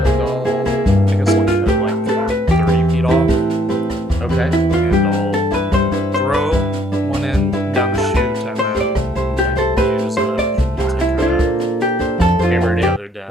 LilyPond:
<<
  \new Staff \with { instrumentName = "Hollow-body jazz guitar" } { \time 4/4 \key c \phrygian \tempo 4 = 148 c''8 r2 r8 e'8 f'8 | \key a \minor g'4 a'8 b'8 g'4. e'8~ | e'2~ e'8 r8 e'8 f'8 | g'4 a'8 b'8 c''4 c''8 b'8~ |
b'2~ b'8 r8 g'8 a'8 | b'4 c''8 d''8 r4 g'8 a'8 | b'4 c''8 d''8 r4 e'8 f'8~ | f'4 g'4 a'8 f'4 g'8 | }
  \new Staff \with { instrumentName = "Nylon-string guitar" } { \time 4/4 \key c \phrygian << { <bes e' aes'>4 <bes e' aes'>8 <bes e' aes'>4. <bes e' aes'>8 r8 | \key a \minor <c' g' b'>4 <c' g' b'>4 r8 <c' g' b'>4 <c' g' b'>8 | <c' g' b'>4 <c' g' b'>4. <c' g' b'>4 <d' e' b'>8~ | <d' e' b'>4 r8 <d' e' b'>4 <d' e' b'>4. |
<d' e' b'>8 r8 <d' e' b'>4. <d' e' b'>4 <e' g'>8~ | <e' g'>4. <e' g' c''>4 <e' g' c''>4 <e' g' c''>8 | <e' g' c''>8 r8 <e' g' c''>4. <e' g' c''>4 <d' a' c''>8~ | <d' a' c''>4. <d' a' c''>4 <d' a' c''>4. | } \\ { c2 g,2 | a2 e2 | a2 e2 | g2 g2 |
g2 g2 | a2 a2 | a2 a2 | bes2 f2 | } >> }
  \new Staff \with { instrumentName = "Fingered electric bass" } { \clef bass \time 4/4 \key c \phrygian c,8 r4. g,2 | \key a \minor a,2 e,8 e,4. | a,2 e,8 e,4. | g,2 g,8 g,4. |
g,2 g,8 g,4. | a,2 c,8 c,4. | a,2 c,8 c,4. | bes,2 f,8 f,4. | }
  \new DrumStaff \with { instrumentName = "Drums" } \drummode { \time 4/4 <bd ss sn>8 sn8 sn8 <bd ss sn>8 <bd sn>8 sn8 <ss sn>8 <bd sn>8 | <bd sn>8 <ss sn>8 sn8 <bd sn>8 <bd ss sn>8 sn8 sn8 <bd sn>8 | <bd ss sn>8 sn8 sn8 <bd ss sn>8 <bd sn>8 sn8 <ss sn>8 <bd sn>8 | <bd sn>8 <ss sn>8 sn8 <bd sn>8 <bd ss sn>8 sn8 sn8 <bd sn>8 |
<bd ss sn>8 sn8 sn8 <bd ss sn>8 <bd sn>8 sn8 <ss sn>8 <bd sn>8 | <bd sn>8 <ss sn>8 sn8 <bd sn>8 <bd ss sn>8 sn8 sn8 <bd sn>8 | <bd ss sn>8 sn8 sn8 <bd ss sn>8 <bd sn>8 sn8 <ss sn>8 <bd sn>8 | <bd sn>8 <ss sn>8 sn8 <bd sn>8 <bd ss sn>8 sn8 sn8 <bd sn>8 | }
>>